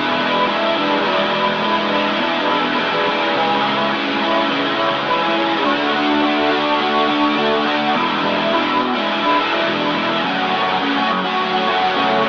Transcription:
Already playing: E2 B2 E3 G#3 D4 E4
0.18 E3 G#3 D4 E4
0.47 E3 G#3 D4 E4
0.76 E3 G#3 D4 E4
1.04 E2 B2 E3 G#3 D4 E4
1.34 E3 G#3 D4 E4
1.63 E3 G#3 D4 E4
1.91 E3 G#3 D4 E4
2.19 E2 B2 E3 G#3 D4 E4
2.48 E3 G#3 D4 E4
2.77 E3 G#3 D4 E4
3.06 E3 G#3 D4 E4
3.34 C#3 E3 G#3 C#4 E4
3.64 G#3 C#4 E4
3.92 E3 G#3 C#4 E4
4.21 G#3 C#4 E4
4.50 C#3 E3 G#3 C#4 E4
4.78 G#3 C#4 E4
5.07 E3 G#3 C#4 E4
5.36 G#3 C#4 E4
5.64 D3 A3 D4 F#4
5.94 A3 D4 F#4
6.23 D3 A3 D4 F#4
6.50 A3 D4 F#4
6.80 D3 A3 D4 F#4
7.08 A3 D4 F#4
7.36 D3 A3 D4 F#4
7.65 A3 D4 F#4
7.95 E2 B2 E3 G#3 D4 E4
8.23 E3 G#3 D4 E4
8.51 E2 B2 E3 G#3 D4 E4
8.65 E3 G#3 D4 E4
8.82 muted overdriven electric guitar stroke
8.94 E3 G#3 D4 E4
9.24 E3 G#3 D4 E4
9.38 E3 G#3 D4 E4
9.53 E3 G#3 D4 E4
9.67 E2 B2 E3 G#3 D4 E4
9.96 E3 G#3 D4 E4
10.09 E3 G#3 D4 E4
10.24 F#2 C#3 F#3 A3 C#4 F#4
10.54 F#3 A3 C#4 F#4
10.82 F#2 C#3 F#3 A3 C#4 F#4
10.96 F#3 A3 C#4 F#4
11.11 muted overdriven electric guitar stroke
11.24 F#3 A3 C#4 F#4
11.53 F#3 A3 C#4 F#4
11.67 F#3 A3 C#4 F#4
11.82 F#3 A3 C#4 F#4
11.95 F#2 C#3 F#3 A3 C#4 F#4
12.23 F#3 A3 C#4

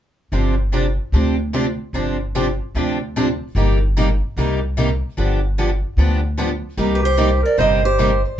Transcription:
0.32 G1 C3 F3 C4 D4 G4
0.72 C3 F3 C4 D4 G4
1.12 D2 C3 F3 C4 D4 G4
1.53 C3 F3 C4 D4 G4
1.93 G1 C3 F3 C4 D4 G4
2.35 C3 F3 C4 D4 G4
2.75 D2 C3 F3 C4 D4 G4
3.16 C3 F3 C4 D4 G4
3.55 G1 C3 G3 A#3 D#4 G4
3.97 C3 G3 A#3 D#4 G4
4.37 C2 C3 G3 A#3 D#4 G4
4.77 C3 G3 A#3 D#4 G4
5.17 G1 D3 F3 B3 D4 G4
5.58 D3 F3 B3 D4 G4
5.97 D2 D3 F3 B3 D4 G4
6.37 D3 F3 B3 D4 G4
6.77 C2 C3 G3 A#3 D#4 G4
6.94 G4 B4
7.03 G4 C5
7.17 C3 G3 A#3 D#4 G4
7.43 A#4 D5
7.58 G1 C3 G3 A#3 D#4 G4 C5 D#5
7.84 G4 C5
7.99 C3 G3 A#3 D#4 G4

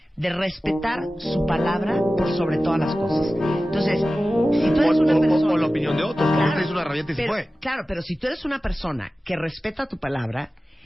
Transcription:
0.63 D#3
0.94 F3
1.24 D#2 G3
1.55 D#3 G3 A#3
1.71 G#3
1.88 A#1 G3
2.17 D#3 F3 G3 A#3
2.48 D#2 D#3
2.78 D#3 G3 A#3
2.93 G3
3.09 A#1 D#3
3.39 D#3 F3 G3 A#3
3.69 D#2 G3
3.99 D#3 G3 A#3
4.16 G#3
4.30 A#1 A#3
4.45 D4
4.60 D#3 G3 A#3 D#4
4.93 D#2
5.24 D#3 G3 A#3
5.55 A#1
5.85 D#3 G3 A#3
6.15 D#2 D#3 G3 A#3 D#4

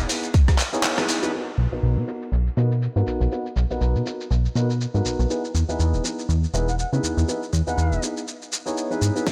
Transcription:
0.09 B3 D#4 E4 G#4 B4, open hi-hat, tambourine, shaker
0.23 closed hi-hat, tambourine, shaker
0.34 kick, closed hi-hat, tambourine, shaker
0.48 kick, cross-stick, closed hi-hat, shaker
0.58 clap, open hi-hat, tambourine, shaker
0.72 B3 D#4 E4 G#4 C#5, tambourine, shaker
0.83 clap, closed hi-hat, tambourine, shaker
0.97 B3 D#4 E4 G#4 B4, cross-stick, closed hi-hat, shaker
1.08 open hi-hat, tambourine, shaker
1.22 B3 D#4 E4 G#4 B4, closed hi-hat, tambourine, shaker
1.33 B3 F#4 A#4 B4, crash, shaker
1.48 shaker
1.58 B1, shaker
1.72 B1 B3 D#4 F#4 A#4 B4, shaker
1.83 B1, shaker
1.97 B2, shaker
2.07 B3 D#4 F#4 A#4 B4, shaker
2.22 shaker
2.32 B1, shaker
2.47 shaker
2.57 B2 B3 D#4 F#4 A#4 B4, shaker
2.71 shaker
2.82 tambourine, shaker
2.96 G#2 B3 D#4 F#4 A#4 B4, shaker
3.07 B1, shaker
3.20 B1, shaker
3.31 B3 D#4 F#4 A#4 B4, shaker
3.45 tambourine, shaker
3.56 B1, tambourine, shaker
3.70 B1 B3 D#4 F#4 A#4 B4, shaker
3.81 B1, shaker
3.95 B2, shaker
4.06 B3 D#4 F#4 A#4 B4, shaker
4.20 shaker
4.31 B1, shaker
4.45 shaker
4.55 B2 B3 D#4 F#4 A#4 B4, shaker
4.70 shaker
4.81 shaker
4.94 G#2 B3 D#4 F#4 A#4 B4, shaker
5.05 B1, shaker
5.19 B1, shaker
5.30 B3 D#4 E4 G#4 B4, shaker
5.44 shaker
5.55 E2, shaker
5.68 E2 B3 D#4 E4 G#4 B4, shaker
5.79 E2, shaker
5.93 E1, shaker
6.04 B3 D#4 E4 G#4 B4, shaker
6.19 shaker
6.29 E2, tambourine, shaker
6.44 shaker
6.53 E1 B3 D#4 E4 G#4 B4, tambourine, shaker
6.68 F#5, shaker
6.79 F#5, shaker
6.92 C#3 B3 D#4 E4 G#4 B4, tambourine, shaker
7.03 E2, shaker
7.17 E2, tambourine, shaker
7.28 B3 D#4 E4 G#4 B4, tambourine, shaker
7.43 tambourine, shaker
7.53 E2, tambourine, shaker
7.67 E2 B3 D#4 E4 G#4 B4 F#5, tambourine, shaker
7.78 E2, tambourine, shaker
7.92 E1, shaker
8.02 B3 D#4 E4 G#4 B4, shaker
8.17 tambourine, shaker
8.27 tambourine, shaker
8.42 shaker
8.52 tambourine, shaker
8.65 B3 D#4 E4 G#4 C#5, tambourine, shaker
8.77 shaker
8.90 B3 D#4 E4 G#4 B4, tambourine, shaker
9.02 G#2, tambourine, shaker
9.15 B3 D#4 E4 G#4 B4, shaker
9.26 D#4, kick, snare, closed hi-hat, shaker

